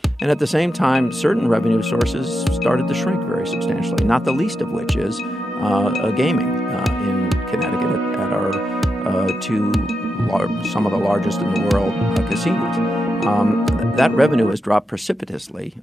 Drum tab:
CL |-x----x-----x---|-x-----x----x---|--x----x-----x--|--x-----x----x--|
BD |o------------o--|o---------o-----|o------------o--|o---------o-----|

CL |-x----x-----x---|-x-----x----x---|
BD |o------------o--|o---------o-----|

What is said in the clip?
And at the same time, certain revenue sources started to shrink very substantially, not the least of which is uh, gaming uh, in Connecticut at, at our uh, two lar- some of the largest in the world uh, casinos um, th- that revenue has dropped precipitously.